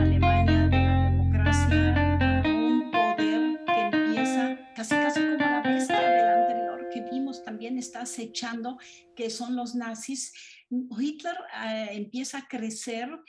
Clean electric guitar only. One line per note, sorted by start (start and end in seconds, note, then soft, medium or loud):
0.22 0.40 F4 medium
0.48 0.65 D#4 medium
0.72 1.07 C4 medium
1.47 1.64 D4 medium
1.71 1.88 D#4 medium
1.96 2.13 D4 medium
2.21 2.38 C4 medium
2.44 2.79 D#4 medium
2.94 3.11 F4 medium
3.18 3.53 D#4 medium
3.68 3.85 F4 medium
3.93 4.10 D#4 medium
4.17 4.51 C4 soft
4.91 5.08 D4 medium
5.16 5.33 D#4 medium
5.40 5.57 D4 medium
5.64 5.82 C4 medium
5.89 10.48 F4 medium
5.93 6.01 G#4 medium
5.98 10.56 C5 medium
6.02 10.60 F5 medium